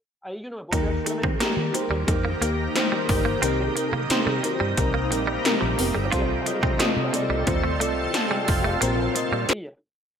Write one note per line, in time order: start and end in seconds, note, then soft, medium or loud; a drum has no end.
0.72 0.98 D#2 loud
0.72 3.40 D#3 medium
0.72 1.70 D#3 medium
0.72 0.94 A#3 loud
0.72 0.85 D#4 medium
0.72 0.94 D#4 medium
0.72 6.08 D#4 medium
0.72 3.40 G4 medium
0.72 0.94 G4 medium
0.72 3.40 A#4 medium
0.72 0.94 A#4 loud
0.72 kick loud
0.72 closed hi-hat loud
1.06 1.28 A#3 medium
1.06 1.28 D#4 medium
1.06 1.28 G4 medium
1.06 1.28 A#4 medium
1.06 muted clean electric guitar stroke soft
1.06 closed hi-hat medium
1.23 1.36 D#3 medium
1.23 1.36 C4 medium
1.23 kick medium
1.40 1.61 A#3 loud
1.40 1.53 A#3 medium
1.40 1.61 D#4 medium
1.40 1.62 G4 medium
1.40 1.62 A#4 loud
1.40 muted fingered electric bass stroke soft
1.40 snare loud
1.40 closed hi-hat medium
1.57 1.70 D#3 medium
1.74 1.95 A#3 medium
1.74 1.95 D#4 medium
1.74 1.95 G4 medium
1.74 1.95 C5 medium
1.74 muted clean electric guitar stroke soft
1.74 closed hi-hat medium
1.90 2.03 D#2 medium
1.90 2.03 G3 medium
2.07 2.33 F2 medium
2.07 2.28 A#3 medium
2.07 2.29 D#4 medium
2.07 2.29 G4 medium
2.07 2.29 A#4 medium
2.07 muted clean electric guitar stroke soft
2.07 kick medium
2.07 closed hi-hat medium
2.25 2.37 A#3 medium
2.41 2.67 D#2 medium
2.41 2.54 A#3 medium
2.41 2.62 A#3 medium
2.41 2.63 D#4 medium
2.41 2.63 G4 medium
2.41 2.63 A#4 medium
2.41 closed hi-hat medium
2.75 2.96 A#3 loud
2.75 2.96 D#4 medium
2.75 2.97 G4 medium
2.75 2.97 C5 loud
2.75 snare medium
2.75 closed hi-hat medium
2.92 3.05 G3 medium
3.09 3.34 G1 medium
3.09 3.30 A#3 medium
3.09 3.30 D#4 medium
3.09 3.30 G4 medium
3.09 3.31 A#4 medium
3.09 muted clean electric guitar stroke soft
3.09 kick medium
3.09 open hi-hat medium
3.25 3.38 A#3 medium
3.42 3.68 C2 loud
3.42 8.78 C3 medium
3.42 4.40 C3 medium
3.42 6.09 G3 medium
3.42 6.09 A#3 medium
3.42 3.55 C4 medium
3.42 3.64 C4 loud
3.42 3.64 D#4 medium
3.42 3.64 G4 medium
3.42 3.64 A#4 loud
3.42 closed hi-hat medium
3.76 3.97 C4 medium
3.76 3.98 D#4 medium
3.76 3.98 G4 medium
3.76 3.98 A#4 medium
3.76 muted clean electric guitar stroke soft
3.76 closed hi-hat medium
3.93 4.05 C3 medium
3.93 4.06 A#3 medium
4.10 4.31 C4 loud
4.10 4.31 D#4 loud
4.10 4.31 G4 medium
4.10 4.32 C5 loud
4.10 muted fingered electric bass stroke soft
4.10 snare loud
4.10 closed hi-hat medium
4.26 4.39 C3 medium
4.26 4.39 G3 medium
4.43 4.65 C4 medium
4.43 4.65 D#4 medium
4.43 4.65 G4 medium
4.43 4.65 A#4 medium
4.43 muted clean electric guitar stroke soft
4.43 closed hi-hat medium
4.60 4.73 G2 medium
4.60 4.73 G3 medium
4.77 5.12 C2 medium
4.77 4.98 C4 medium
4.77 4.99 D#4 medium
4.77 4.99 G4 medium
4.77 4.99 A#4 medium
4.77 kick medium
4.77 closed hi-hat medium
4.94 5.07 A#3 medium
5.11 5.37 A#1 medium
5.11 5.32 C4 medium
5.11 5.32 D#4 medium
5.11 5.32 G4 medium
5.11 5.32 A#4 medium
5.11 muted clean electric guitar stroke soft
5.11 closed hi-hat medium
5.27 5.40 G3 medium
5.45 5.66 C4 loud
5.45 5.66 D#4 loud
5.45 5.66 G4 loud
5.45 5.66 A#4 loud
5.45 snare loud
5.45 closed hi-hat medium
5.61 5.75 A#1 medium
5.61 5.74 F3 medium
5.78 5.92 F1 medium
5.78 5.99 C4 medium
5.78 6.00 D#4 medium
5.78 6.00 G4 medium
5.78 6.00 A#4 medium
5.78 muted clean electric guitar stroke soft
5.78 open hi-hat medium
5.95 6.08 G1 medium
5.95 6.08 G3 medium
6.12 6.38 C2 loud
6.12 7.10 C3 medium
6.12 6.33 C4 loud
6.12 8.80 C4 medium
6.12 6.24 F4 medium
6.12 9.53 F4 medium
6.12 6.34 F4 loud
6.12 8.80 A4 medium
6.12 6.34 A4 medium
6.12 6.34 C5 loud
6.12 kick loud
6.12 closed hi-hat medium
6.46 6.67 C4 medium
6.46 6.67 F4 medium
6.46 6.67 A4 medium
6.46 6.67 D#5 medium
6.46 muted clean electric guitar stroke soft
6.46 closed hi-hat medium
6.63 6.76 C3 medium
6.63 6.75 C4 medium
6.63 kick loud
6.79 6.92 A3 medium
6.79 7.00 C4 loud
6.79 7.01 F4 medium
6.79 7.01 A4 loud
6.79 7.01 D#5 loud
6.79 muted fingered electric bass stroke soft
6.79 snare loud
6.79 closed hi-hat medium
6.97 7.09 C3 loud
7.13 7.34 C4 medium
7.13 7.35 F4 medium
7.13 7.35 A4 medium
7.13 7.35 D5 medium
7.13 muted clean electric guitar stroke soft
7.13 closed hi-hat medium
7.30 7.43 C2 medium
7.30 7.43 G3 medium
7.47 7.80 D#2 medium
7.47 7.68 C4 medium
7.47 7.68 F4 medium
7.47 7.68 A4 medium
7.47 7.68 C5 medium
7.47 muted clean electric guitar stroke soft
7.47 kick loud
7.47 closed hi-hat medium
7.64 7.76 A3 medium
7.80 8.06 C2 medium
7.80 7.93 A3 medium
7.80 8.02 C4 medium
7.80 8.02 F4 medium
7.80 8.02 A4 medium
7.80 8.02 D5 medium
7.80 closed hi-hat medium
8.14 8.31 F5 medium
8.14 8.31 A5 medium
8.14 snare medium
8.14 closed hi-hat medium
8.31 8.44 G3 medium
8.31 8.64 D#5 medium
8.31 8.64 G5 medium
8.48 8.74 F1 medium
8.48 muted clean electric guitar stroke soft
8.48 kick loud
8.48 open hi-hat medium
8.64 8.77 A3 medium
8.64 8.98 D5 medium
8.64 8.98 F5 medium
8.81 9.07 A#1 loud
8.81 9.53 A#2 medium
8.81 8.94 A#3 medium
8.81 9.53 A#3 medium
8.81 9.03 C4 loud
8.81 9.53 C4 medium
8.81 9.03 F4 medium
8.81 9.03 A#4 loud
8.81 9.03 C5 loud
8.81 closed hi-hat loud
9.15 9.37 C4 medium
9.15 9.37 F4 medium
9.15 9.37 A#4 medium
9.15 9.37 D#5 medium
9.15 muted clean electric guitar stroke soft
9.15 closed hi-hat medium
9.32 9.45 A#2 medium
9.32 9.45 G3 medium
9.49 9.53 C4 loud
9.49 9.53 F4 medium
9.49 9.53 A#4 medium
9.49 muted fingered electric bass stroke soft
9.49 snare loud
9.49 closed hi-hat medium